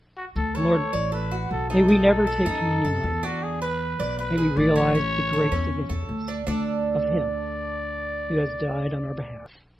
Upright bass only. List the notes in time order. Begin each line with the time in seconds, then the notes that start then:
0.36 D2
0.93 A1
1.51 B1
2.46 F#2
2.84 F#2
3.04 E2
3.99 B1
4.57 A1
5.52 E2
5.90 E2
6.09 D2
6.47 D2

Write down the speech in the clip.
And Lord, may we never take communion lightly. May we realize the great significance of Him who has died on our behalf.